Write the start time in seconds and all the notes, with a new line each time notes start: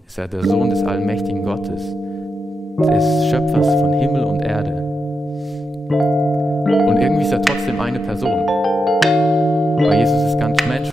0.43 G3 D4 A4
0.48 A#4 F5
2.78 D#3 D#4 F#4 C#5 D#5
2.88 F5
3.54 D3 D4 A4
3.60 C5 E5
3.68 F5
5.90 D3 D4 A4 C5 E5
6.00 F5
6.66 G3 D4 A4
6.71 A#4 E5
6.80 F5
7.47 finger snap
8.25 A4 F5
8.48 C5 A5
8.64 A#4 G5
8.87 A4 F5
9.02 D#3 D#4 F#4 C#5 F5, finger snap
9.78 D3 D4 A4
9.83 C5 D#5
9.91 F5
10.59 finger snap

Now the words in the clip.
ist er der Sohn des allmächtigen Gottes, des Schöpfers von Himmel und Erde. Und irgendwie ist er trotzdem eine Person. Weil Jesus ist ganz Mensch